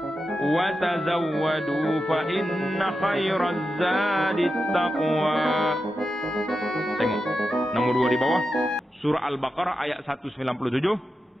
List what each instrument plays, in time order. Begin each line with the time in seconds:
Already playing: clarinet E4, oboe E5, flute E5
0.03 french horn C#3, bassoon C#3
0.16 bassoon C#3, french horn E3, flute F#5, oboe F#5
0.28 bassoon C3, french horn G#3, clarinet F#4, oboe G#5, flute G#5
0.41 bassoon C3, french horn F#3
0.54 bassoon C3, french horn D#3
0.67 bassoon C3, french horn F#3
0.80 bassoon C3, french horn G#3, oboe E5, flute E5
0.93 bassoon C3, french horn F#3
1.06 bassoon C3, french horn D#3
1.19 bassoon C3, french horn F#3, flute D#5, oboe D#5
1.32 bassoon C#3, french horn G#3, clarinet E4, oboe C#5, flute C#5
1.45 bassoon C#3, french horn E3
1.71 bassoon C#3, french horn E3
1.84 bassoon C#3, french horn G#3, oboe A4, flute A4
2.09 french horn C#3, bassoon C#3
2.22 bassoon C#3, french horn E3
2.35 bassoon C#3, french horn G#3, oboe G#4, flute G#4
2.48 bassoon C#3, french horn E3
2.60 french horn C#3, bassoon C#3
2.73 bassoon C#3, french horn E3
2.86 bassoon C#3, french horn G#3, flute C#5, oboe C#5
2.99 bassoon C#3, french horn E3
3.13 french horn C#3, bassoon C#3, oboe F#4, flute F#4
3.26 bassoon C#3, french horn E3
3.38 bassoon G#2, french horn B3, clarinet D#4, flute G#4, oboe G#4
3.52 bassoon G#2, french horn G#3
3.77 bassoon G#2, french horn G#3, flute A4, oboe A4
3.90 bassoon G#2, french horn B3, flute B4, oboe B4
4.17 bassoon G#2, french horn D#3
4.29 bassoon G#2, french horn G#3, flute D#5, oboe D#5
4.42 bassoon G2, french horn C#4, flute G5, oboe G5
4.54 bassoon G2, french horn A#3
4.68 bassoon G2, french horn G3
4.80 bassoon G2, french horn A#3
4.93 bassoon G2, french horn C#4, flute D#5, oboe D#5
5.06 bassoon G2, french horn A#3
5.20 bassoon G2, french horn G3
5.32 bassoon G2, french horn A#3, flute C#5, oboe C#5
5.45 bassoon G#2, french horn B3, oboe B4, flute B4
5.58 bassoon G#2, french horn G#3
5.83 bassoon G#2, french horn G#3
5.96 bassoon G#2, french horn B3, flute G#4, oboe G#4
6.23 bassoon G#2, french horn D#3
6.35 bassoon G#2, french horn G#3
6.47 bassoon G#2, french horn B3, oboe F#4, flute F#4
6.61 bassoon G#2, french horn G#3
6.75 bassoon G#2, french horn D#3
6.87 bassoon G#2, french horn G#3
6.99 bassoon G#2, french horn B3, oboe B4, flute B4
7.13 bassoon G#2, french horn G#3
7.25 bassoon G#2, french horn D#3, flute C#5, oboe C#5
7.39 bassoon G#2, french horn G#3
7.51 bassoon B2, french horn B3, clarinet D#4, flute D#5, oboe D#5
7.76 bassoon B2, french horn B3, clarinet D#4, flute B5, oboe B5
8.01 bassoon B2, french horn B3, clarinet D#4, flute A#5, oboe A#5
8.28 bassoon B2, french horn B3, clarinet D#4
8.53 bassoon B2, french horn B3, clarinet D#4, oboe G#5, flute G#5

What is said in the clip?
wa tazawwadu fa inna khairaz zadit taqwa. Tengok nombor 2 di bawah surah al-baqarah ayat 197